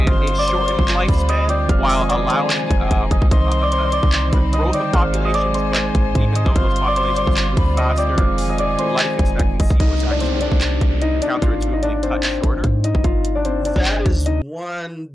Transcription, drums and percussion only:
0.07 kick, closed hi-hat
0.27 closed hi-hat
0.48 closed hi-hat
0.68 closed hi-hat
0.79 kick
0.88 clap, closed hi-hat
1.08 kick, closed hi-hat
1.29 closed hi-hat
1.49 closed hi-hat
1.69 kick, closed hi-hat
1.89 open hi-hat
2.10 closed hi-hat
2.30 closed hi-hat
2.50 clap, closed hi-hat
2.71 kick, closed hi-hat
2.91 kick, closed hi-hat
3.11 kick, closed hi-hat
3.22 kick
3.31 kick, closed hi-hat
3.52 closed hi-hat
3.72 closed hi-hat
3.92 closed hi-hat
4.03 kick
4.12 clap, closed hi-hat
4.33 kick, closed hi-hat
4.53 closed hi-hat
4.73 closed hi-hat
4.93 kick, closed hi-hat
5.14 closed hi-hat
5.34 closed hi-hat
5.54 closed hi-hat
5.75 clap, closed hi-hat
5.95 kick, closed hi-hat
6.15 kick, closed hi-hat
6.35 closed hi-hat
6.46 kick
6.56 kick, closed hi-hat
6.76 closed hi-hat
6.96 closed hi-hat
7.16 closed hi-hat
7.27 kick
7.37 clap, closed hi-hat
7.57 kick, closed hi-hat
7.77 closed hi-hat
7.98 closed hi-hat
8.18 kick, closed hi-hat
8.38 open hi-hat
8.58 closed hi-hat
8.79 closed hi-hat
8.99 clap, closed hi-hat
9.19 kick, closed hi-hat
9.39 kick, closed hi-hat
9.60 kick, closed hi-hat
9.70 kick
9.80 kick, closed hi-hat
10.00 closed hi-hat
10.20 closed hi-hat
10.41 closed hi-hat
10.52 kick
10.61 clap, closed hi-hat
10.81 kick, closed hi-hat
11.02 closed hi-hat
11.22 closed hi-hat
11.42 kick, closed hi-hat
11.62 closed hi-hat
11.83 closed hi-hat
12.03 closed hi-hat
12.23 clap, closed hi-hat
12.43 kick, closed hi-hat
12.64 kick, closed hi-hat
12.84 closed hi-hat
12.95 kick
13.04 kick, closed hi-hat
13.25 closed hi-hat
13.45 closed hi-hat
13.65 closed hi-hat
13.76 kick
13.85 clap, closed hi-hat
14.06 kick, closed hi-hat
14.26 closed hi-hat

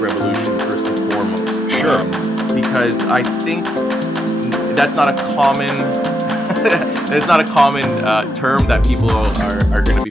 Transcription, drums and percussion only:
0.09 clap, closed hi-hat
0.21 shaker
0.35 clap, shaker
0.45 closed hi-hat, shaker
0.60 clap
0.71 shaker
0.86 clap, shaker
0.97 closed hi-hat, shaker
1.11 clap
1.22 shaker
1.37 closed hi-hat, shaker
1.47 clap, closed hi-hat, shaker
1.73 clap, shaker
1.88 closed hi-hat, shaker
1.99 closed hi-hat, shaker
2.13 clap, closed hi-hat
2.24 shaker
2.39 clap, shaker
2.49 closed hi-hat, shaker
2.64 clap
2.75 shaker
2.90 shaker
3.00 clap, closed hi-hat, shaker
3.25 clap, shaker
3.40 closed hi-hat, shaker
3.51 closed hi-hat, shaker
3.66 clap
3.77 shaker
3.91 clap, closed hi-hat, shaker
4.02 closed hi-hat, shaker
4.16 clap, closed hi-hat
4.27 shaker
4.43 shaker
4.53 clap, closed hi-hat, shaker
4.78 clap, shaker
4.94 shaker
5.03 closed hi-hat, shaker
5.18 clap
5.29 shaker
5.44 clap, closed hi-hat, shaker
5.54 closed hi-hat, shaker
5.69 clap
5.80 shaker
5.94 closed hi-hat, shaker
6.05 clap, closed hi-hat, shaker
6.20 closed hi-hat
6.30 clap, shaker
6.46 shaker
6.56 closed hi-hat, shaker
6.71 clap, closed hi-hat
6.82 shaker
6.96 clap, closed hi-hat, shaker
7.07 closed hi-hat, shaker
7.22 clap
7.32 shaker
7.47 closed hi-hat, shaker
7.57 clap, closed hi-hat, shaker
7.72 closed hi-hat
7.83 clap, shaker
7.98 closed hi-hat, shaker
8.08 high tom
8.23 high tom
8.48 mid tom
8.59 kick, closed hi-hat, muted conga, high conga, shaker
8.74 shaker
8.84 open hi-hat, high conga
8.99 mid tom, muted conga, shaker
9.09 kick, clap, closed hi-hat, high conga, shaker
9.24 clap, mid tom, shaker
9.35 open hi-hat, muted conga
9.50 closed hi-hat, shaker
9.60 kick, closed hi-hat, low conga, shaker
9.76 shaker
9.86 open hi-hat, mid tom, muted conga
10.01 closed hi-hat

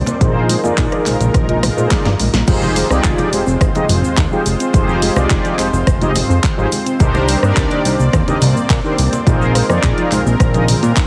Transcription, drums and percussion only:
0.06 closed hi-hat, muted conga, shaker
0.21 kick, closed hi-hat, low conga, shaker
0.49 open hi-hat, shaker
0.64 muted conga, shaker
0.78 kick, clap, closed hi-hat, shaker
0.92 cross-stick, closed hi-hat
1.06 clap, open hi-hat, muted conga, shaker
1.21 closed hi-hat, high conga, shaker
1.34 kick, cross-stick, closed hi-hat, shaker
1.49 closed hi-hat, high conga
1.63 cross-stick, open hi-hat, muted conga, high conga, low conga, shaker
1.78 shaker
1.91 kick, snare, clap, closed hi-hat, shaker
2.05 snare, closed hi-hat, muted conga
2.19 open hi-hat, low conga, shaker
2.34 snare, closed hi-hat, shaker
2.47 kick, closed hi-hat, crash, low conga, cabasa, shaker
2.62 high conga, shaker
2.76 open hi-hat, muted conga, cabasa, shaker
2.90 cross-stick, cabasa, shaker
3.04 kick, clap, closed hi-hat, cabasa, shaker
3.18 closed hi-hat, muted conga, shaker
3.33 open hi-hat, cabasa, shaker
3.46 cabasa, shaker
3.61 kick, cross-stick, closed hi-hat, cabasa, shaker
3.75 closed hi-hat, muted conga, high conga, shaker
3.89 open hi-hat, low conga, cabasa, shaker
4.04 cabasa, shaker
4.17 kick, clap, closed hi-hat, muted conga, cabasa, shaker
4.33 shaker
4.46 open hi-hat, cabasa, shaker
4.60 closed hi-hat, cabasa, shaker
4.73 kick, closed hi-hat, muted conga, low conga, cabasa, shaker
4.88 high conga, shaker
5.02 open hi-hat, cabasa, shaker
5.16 cross-stick, muted conga, cabasa, shaker
5.30 kick, clap, closed hi-hat, cabasa, shaker
5.45 closed hi-hat, shaker
5.59 clap, open hi-hat, cabasa, shaker
5.73 muted conga, cabasa, shaker
5.87 kick, cross-stick, closed hi-hat, cabasa, shaker
6.01 closed hi-hat, high conga, shaker
6.15 open hi-hat, muted conga, low conga, cabasa, shaker
6.30 cabasa, shaker
6.44 kick, clap, closed hi-hat, cabasa, shaker
6.59 shaker
6.72 open hi-hat, muted conga, cabasa, shaker
6.86 closed hi-hat, cabasa, shaker
6.99 kick, closed hi-hat, low conga, cabasa, shaker
7.14 muted conga, high conga, shaker
7.28 open hi-hat, cabasa, shaker
7.43 cross-stick, cabasa, shaker
7.56 kick, clap, closed hi-hat, cabasa, shaker
7.71 closed hi-hat, muted conga, shaker
7.85 open hi-hat, cabasa, shaker
7.99 cabasa, shaker
8.13 kick, cross-stick, closed hi-hat, muted conga, cabasa, shaker
8.28 closed hi-hat, high conga, shaker
8.42 open hi-hat, low conga, cabasa, shaker
8.56 cabasa, shaker
8.70 kick, clap, closed hi-hat, muted conga, cabasa, shaker
8.85 shaker
8.98 open hi-hat, cabasa, shaker
9.13 closed hi-hat, muted conga, cabasa, shaker
9.27 kick, closed hi-hat, low conga, cabasa, shaker
9.41 high conga, shaker
9.55 cross-stick, open hi-hat, cabasa, shaker
9.70 cross-stick, muted conga, cabasa, shaker
9.83 kick, clap, closed hi-hat, cabasa, shaker
9.98 closed hi-hat, shaker
10.12 clap, open hi-hat, muted conga, cabasa, shaker
10.26 cabasa, shaker
10.40 kick, cross-stick, closed hi-hat, cabasa, shaker
10.54 closed hi-hat, high conga, shaker
10.68 open hi-hat, muted conga, low conga, cabasa, shaker
10.83 closed hi-hat, cabasa, shaker
10.96 kick, clap, closed hi-hat, cabasa, shaker

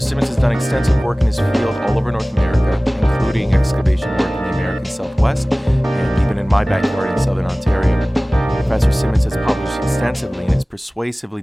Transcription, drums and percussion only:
0.05 snare
0.21 snare, closed hi-hat
0.37 kick, snare
0.55 open hi-hat
0.88 kick, closed hi-hat
1.21 kick, closed hi-hat
1.38 closed hi-hat
1.54 snare, closed hi-hat
1.71 closed hi-hat
1.87 closed hi-hat
2.20 closed hi-hat
2.37 kick, snare
2.54 kick, closed hi-hat
2.71 snare
2.86 snare, closed hi-hat
3.02 kick, snare
3.20 open hi-hat
3.53 kick, closed hi-hat
3.85 kick, closed hi-hat
4.19 snare, closed hi-hat
4.52 closed hi-hat
4.85 closed hi-hat
5.02 snare
5.18 kick, closed hi-hat
5.35 snare
5.51 snare, closed hi-hat
5.67 kick, snare
5.84 open hi-hat
6.18 kick, closed hi-hat
6.50 kick, closed hi-hat
6.83 snare, closed hi-hat
7.00 closed hi-hat
7.17 closed hi-hat
7.49 closed hi-hat
7.66 kick, snare
7.83 kick, closed hi-hat
8.00 snare
8.15 snare, closed hi-hat
8.32 kick, snare
8.49 open hi-hat
8.82 kick, closed hi-hat
9.15 kick, closed hi-hat
9.48 snare, closed hi-hat
9.65 closed hi-hat
9.82 closed hi-hat
10.15 closed hi-hat
10.32 snare
10.48 kick, closed hi-hat

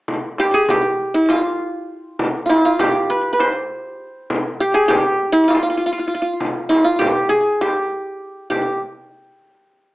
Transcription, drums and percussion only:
0.08 frame drum
0.38 frame drum
0.69 frame drum
1.29 frame drum
2.19 frame drum
2.49 frame drum
2.79 frame drum
3.40 frame drum
4.30 frame drum
4.90 frame drum
5.50 frame drum
6.40 frame drum
6.71 frame drum
7.01 frame drum
7.61 frame drum
8.51 frame drum

